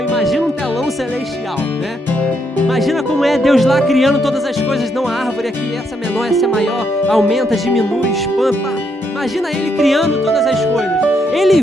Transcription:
Already playing: soft synth lead D5
0.07 steel-string acoustic guitar D3 A3 D4 F#4 D5
0.32 steel-string acoustic guitar D4 F#4 D5
0.58 steel-string acoustic guitar D3 A3 D4 F#4 D5
0.83 steel-string acoustic guitar D4 F#4 D5
1.08 steel-string acoustic guitar A3 D4 F#4 D5
1.32 steel-string acoustic guitar D4 F#4 D5
1.57 steel-string acoustic guitar D3 A3 D4 F#4 D5
1.82 steel-string acoustic guitar D4 F#4 D5
2.06 steel-string acoustic guitar C3 E3 G3 C4 E4 C5
2.31 steel-string acoustic guitar G3 C4 E4 C5
2.56 steel-string acoustic guitar C3 E3 G3 C4 E4 C5, soft synth lead G4
2.81 steel-string acoustic guitar G3 C4 E4 C5
3.06 steel-string acoustic guitar G3 C4 E4 C5, soft synth lead B4
3.32 steel-string acoustic guitar G3 C4 E4 C5
3.44 soft synth lead C5
3.57 steel-string acoustic guitar C3 E3 G3 C4 E4 C5
3.81 steel-string acoustic guitar G3 C4 E4 C5, soft synth lead D5
4.06 steel-string acoustic guitar D3 A3 D4 F#4 D5
4.30 steel-string acoustic guitar D4 F#4 D5
4.55 steel-string acoustic guitar D3 A3 D4 F#4 D5
4.79 steel-string acoustic guitar D4 F#4 D5
5.04 steel-string acoustic guitar A3 D4 F#4 D5
5.30 steel-string acoustic guitar D4 F#4 D5
5.53 steel-string acoustic guitar D3 A3 D4 F#4 D5
5.78 steel-string acoustic guitar D4 F#4 D5
6.03 steel-string acoustic guitar G3 D4 G4 B4
6.28 steel-string acoustic guitar D4 G4 B4, soft synth lead F4
6.43 soft synth lead G4
6.53 steel-string acoustic guitar G3 D4 G4 B4, soft synth lead A4
6.67 soft synth lead D5
6.78 steel-string acoustic guitar D4 G4 B4
7.03 steel-string acoustic guitar G3 D4 G4 B4
7.28 steel-string acoustic guitar D4 G4 B4
7.53 steel-string acoustic guitar G3 D4 G4 B4
7.67 soft synth lead G4
7.78 steel-string acoustic guitar D4 G4 B4
7.91 soft synth lead F4
8.02 steel-string acoustic guitar G3 D4 G4 B4, soft synth lead G4
8.27 steel-string acoustic guitar D4 G4 B4
8.52 steel-string acoustic guitar G3 D4 G4 B4
8.77 steel-string acoustic guitar D4 G4 B4
9.02 steel-string acoustic guitar G3 D4 G4 B4
9.28 steel-string acoustic guitar D4 G4 B4
9.53 steel-string acoustic guitar G3 D4 G4 B4
9.77 steel-string acoustic guitar D4 G4 B4, soft synth lead D5
10.02 steel-string acoustic guitar D3 A3 D4 F#4 A4
10.27 steel-string acoustic guitar D4 F#4 A4, soft synth lead E5
10.52 steel-string acoustic guitar D3 A3 D4 F#4 A4
10.77 steel-string acoustic guitar D4 F#4 A4, soft synth lead F#5
11.01 steel-string acoustic guitar A3 D4 F#4 A4, soft synth lead D5
11.27 steel-string acoustic guitar D4 F#4 A4
11.52 steel-string acoustic guitar D3 A3 D4 F#4 A4

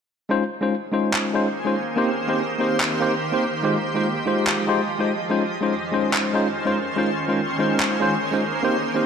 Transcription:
0.29 ambient pad D#3 A#3 C#4 G#4 C5, tine electric piano G#3 C#4 D#4 F4 C5
0.61 tine electric piano G#3 C#4 D#4 F4 C5
0.92 tine electric piano G#3 C#4 D#4 F4 C5
1.13 clap
1.33 tine electric piano G#3 C#4 D#4 F4 C5
1.65 tine electric piano G#3 C#4 D#4 F4 C5
1.76 ambient pad G4
1.96 tine electric piano A#3 C4 D#4 G4 C5
2.28 tine electric piano A#3 C4 D#4 G4 C5
2.59 tine electric piano A#3 C4 D#4 G4 C5
2.80 clap
3.00 tine electric piano A#3 C4 D#4 G4 C5
3.32 tine electric piano A#3 C4 D#4 G4 C5
3.63 ambient pad F3 G#3 D#5, tine electric piano G#3 D#4 F4 G4 C5
3.95 tine electric piano G#3 D#4 F4 G4 C5
4.25 tine electric piano G#3 D#4 F4 G4 C5
4.47 clap
4.67 tine electric piano G#3 D#4 F4 G4 C5
4.99 tine electric piano G#3 D#4 F4 G4 C5
5.29 ambient pad F2 D#3 C#4 F4 C5, tine electric piano G#3 C#4 D#4 F4 C5
5.61 tine electric piano G#3 C#4 D#4 F4 C5
5.92 tine electric piano G#3 C#4 D#4 F4 C5
6.13 clap
6.34 tine electric piano G#3 C#4 D#4 F4 C5
6.65 tine electric piano G#3 C#4 D#4 F4 C5
6.96 tine electric piano G#3 C#4 D#4 F4 C5, ambient pad A#3 G#4
7.28 tine electric piano G#3 C#4 D#4 F4 C5
7.58 tine electric piano G#3 C#4 D#4 F4 C5
7.80 clap
8.00 tine electric piano G#3 C#4 D#4 F4 C5
8.32 tine electric piano G#3 C#4 D#4 F4 C5
8.43 ambient pad G4
8.63 tine electric piano A#3 C4 D#4 G4 C5
8.94 tine electric piano A#3 C4 D#4 G4 C5

